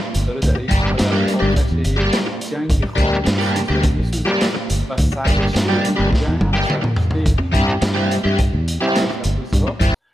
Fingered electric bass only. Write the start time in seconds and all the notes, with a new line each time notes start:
0.16 G1
0.43 D2
0.72 G1
1.01 G2
1.42 G1
1.71 E2
1.85 G1
2.70 G1
2.98 D2
3.27 G2
3.70 D2
3.98 A#1
4.70 G1
4.98 D2
5.27 G1
5.55 G2
5.99 G1
6.28 E2
6.41 G1
7.26 G1
7.54 G2
7.82 G2
8.25 G2
8.53 E2
9.25 G1
9.53 G2
9.81 G1